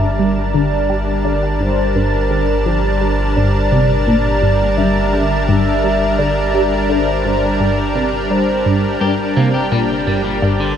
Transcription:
Already playing: sub bass G1, analog synth pad G3 D4 A#4 A5, soft synth lead E5, synth texture G5
0.19 synth arpeggio sound G3
0.54 synth arpeggio sound D3, soft synth lead D5
0.90 synth arpeggio sound G3
1.25 synth arpeggio sound D3
1.60 synth arpeggio sound G2, soft synth lead C5
1.96 synth arpeggio sound G2, soft synth lead A#4
2.31 synth arpeggio sound D3
2.66 synth arpeggio sound F3, soft synth lead C5
3.01 synth arpeggio sound G3
3.36 synth arpeggio sound G2, soft synth lead D5
3.72 synth arpeggio sound C3
4.07 synth arpeggio sound A#2, soft synth lead D5
4.42 synth arpeggio sound G2
4.77 synth arpeggio sound G2, soft synth lead E5
5.13 synth arpeggio sound D3
5.48 synth arpeggio sound G2, soft synth lead E5
5.84 synth arpeggio sound G3
6.18 synth arpeggio sound D3, soft synth lead D5
6.54 synth arpeggio sound G3
6.89 synth arpeggio sound D3, soft synth lead C5
7.25 synth arpeggio sound G2
7.59 synth arpeggio sound G2, soft synth lead D5
7.95 synth arpeggio sound C3
8.30 synth arpeggio sound G3, soft synth lead C5
8.66 synth arpeggio sound G2
9.01 sub bass G1, synth arpeggio sound G2, clean electric guitar G4
9.36 synth arpeggio sound C3, clean electric guitar A#3
9.54 clean electric guitar G4
9.71 synth arpeggio sound A#2, clean electric guitar G3
10.07 synth arpeggio sound G2, clean electric guitar G3
10.25 clean electric guitar G3
10.37 analog synth pad D5
10.42 synth arpeggio sound G2
10.60 clean electric guitar D3

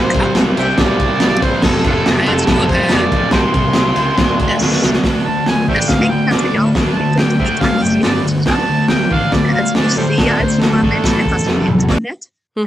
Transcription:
Already playing: distorted electric guitar C3 G3 C4, harmonica C5
0.14 fingered electric bass C2, distorted electric guitar G3 C4, kick, ride
0.35 fingered electric bass C2, distorted electric guitar C3 G3 C4, snare, ride
0.56 fingered electric bass C2, distorted electric guitar G3 C4, harmonica C5 E5 G5, ride
0.78 fingered electric bass C2, distorted electric guitar C3 G3 C4, harmonica D5, kick, snare, ride
1.00 kick, ride
1.20 fingered electric bass C2, distorted electric guitar C3 G3 C4, snare, ride
1.41 fingered electric bass A#1, distorted electric guitar G3 C4, harmonica C5, kick, ride
1.62 fingered electric bass F1, distorted electric guitar F2 C3 F3, harmonica A4, kick, snare, crash
1.84 fingered electric bass F1, distorted electric guitar C3 F3, harmonica D4 F4 A4, kick, ride
2.05 fingered electric bass F1, distorted electric guitar F2 C3 F3, snare, ride
2.26 fingered electric bass F1, distorted electric guitar C3 F3, harmonica D4 F4 A4, ride
2.47 fingered electric bass F1, distorted electric guitar F2 C3 F3, kick, snare, ride
2.69 harmonica C5, kick, ride
2.89 fingered electric bass F1, distorted electric guitar F2 C3 F3, harmonica D5, snare, ride
3.11 fingered electric bass A#1, distorted electric guitar C3 F3, kick, ride
3.31 fingered electric bass C2, distorted electric guitar C3 G3, harmonica G5 A5 C6, kick, snare, ride
3.36 distorted electric guitar C4
3.54 fingered electric bass C2, distorted electric guitar G3 C4, kick, ride
3.73 fingered electric bass C2, distorted electric guitar C3, snare, ride
3.78 distorted electric guitar G3 C4
3.96 fingered electric bass C#2, distorted electric guitar C4, ride
4.00 distorted electric guitar G3
4.17 fingered electric bass D2, distorted electric guitar D3 A3 D4, kick, snare, ride
4.39 kick, ride
4.61 fingered electric bass D2, distorted electric guitar D3 A3 D4, snare
4.72 snare
4.82 fingered electric bass C2, distorted electric guitar A3 D4, snare
4.93 snare
5.04 fingered electric bass D2, distorted electric guitar D3 A3 D4, kick, snare, open hi-hat
5.25 fingered electric bass D2, distorted electric guitar D3 A3, harmonica A5
5.46 fingered electric bass D2, distorted electric guitar D3 A3, harmonica G#5, snare, open hi-hat
5.68 fingered electric bass A1, distorted electric guitar D3 A3 D4, harmonica C5 E5 G5, kick
5.89 fingered electric bass D2, distorted electric guitar D3 A3, harmonica F5, kick, snare, open hi-hat
6.10 distorted electric guitar D3 A3, harmonica G5
6.31 fingered electric bass D2, distorted electric guitar D3 A3 D4, harmonica D5, snare, open hi-hat
6.53 fingered electric bass A2, distorted electric guitar D3 A3
6.75 fingered electric bass D2, distorted electric guitar D3 A3 D4, kick, snare, open hi-hat
6.95 fingered electric bass D2, distorted electric guitar D3 A3, harmonica A5
7.18 fingered electric bass D2, distorted electric guitar D3 A3, harmonica G5, snare, open hi-hat
7.39 fingered electric bass D2, distorted electric guitar D3 A3 D4, harmonica C5 E5 G5, kick
7.61 fingered electric bass D2, distorted electric guitar D3 A3, harmonica F5, kick, snare, open hi-hat
7.82 fingered electric bass F#1, distorted electric guitar D3 A3, harmonica G5
8.03 fingered electric bass G1, distorted electric guitar G2 D3 G3, harmonica F4 A4 D5, snare, open hi-hat
8.25 fingered electric bass D2, distorted electric guitar G2 D3
8.46 fingered electric bass D2, distorted electric guitar D3 A3 D4, harmonica A5, kick, snare, open hi-hat
8.69 fingered electric bass D2, distorted electric guitar D3 A3
8.88 fingered electric bass D2, distorted electric guitar D3 A3, harmonica G5, snare, open hi-hat
9.10 fingered electric bass A1, distorted electric guitar D3 A3 D4, harmonica F5, kick
9.32 fingered electric bass D2, distorted electric guitar D3 A3, harmonica D5, kick, snare, open hi-hat
9.54 distorted electric guitar D3 A3, harmonica F5
9.75 fingered electric bass D2, distorted electric guitar D3 A3 D4, harmonica D5, snare, open hi-hat
9.96 fingered electric bass A2, distorted electric guitar D3 A3, harmonica G4 A4 C5
10.18 fingered electric bass D2, distorted electric guitar D3 A3 D4, harmonica A4, kick, snare, open hi-hat
10.40 fingered electric bass D2, distorted electric guitar D3 A3, harmonica C5, kick
10.61 fingered electric bass D2, distorted electric guitar D3 A3, harmonica A4, snare, open hi-hat
10.82 fingered electric bass G#1, distorted electric guitar D3 A3 D4, harmonica A4, kick
11.03 fingered electric bass A1, distorted electric guitar A2 E3 A3, kick, snare, open hi-hat
11.25 fingered electric bass E1, distorted electric guitar A2 E3, kick
11.46 fingered electric bass F1, distorted electric guitar F2 C3 F3, snare
11.57 high tom
11.67 fingered electric bass E2, distorted electric guitar F2 C3, mid tom
11.79 floor tom
11.88 fingered electric bass D2, distorted electric guitar D3 A3 D4, kick, snare, open hi-hat

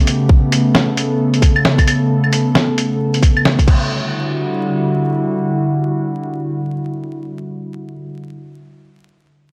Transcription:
Already playing: ambient pad C#3 A3 B3 G4
0.07 closed hi-hat
0.29 ambient pad A4, kick
0.52 closed hi-hat
0.75 snare
0.97 closed hi-hat
1.34 closed hi-hat
1.42 kick, closed hi-hat
1.56 claves
1.65 snare
1.78 kick, closed hi-hat, claves
1.88 closed hi-hat, claves
2.24 claves
2.33 closed hi-hat
2.55 snare
2.78 closed hi-hat
3.14 closed hi-hat
3.23 kick, closed hi-hat
3.37 claves
3.45 snare
3.59 kick, closed hi-hat
3.68 ambient pad D3 G3 E4 F#4, kick, crash

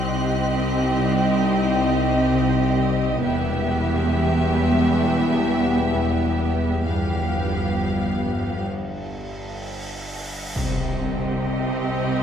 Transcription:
Already playing: double bass section C2, synth drone C2, cello section C2, french horn section G3 D#4, viola section C4, violin section G4 D#5 C6 F#6
0.10 marimba C3
0.54 marimba C4
0.99 marimba C3
1.43 marimba C4
1.88 marimba C3
2.32 marimba C3
2.78 marimba C3
3.22 double bass section E1, marimba E2, cello section E2, synth drone E2, french horn section G3 B3, viola section B3, violin section G4 E5
3.68 marimba E2
4.13 marimba E3
4.58 marimba E2
5.03 marimba E3
5.48 marimba E2
5.94 marimba E2
6.39 marimba E2
6.85 double bass section G1, synth drone G1, marimba G2, cello section G2, french horn section F3 B3, viola section B3, violin section G4 F5, cymbal swell
7.32 marimba G2
7.80 marimba G3
8.26 marimba G2
10.56 double bass section C2, synth drone C2, cello section C3, marimba C3, viola section C4, violin section G4 D#5, impact
11.00 marimba C4
11.45 marimba C4
11.90 marimba C3

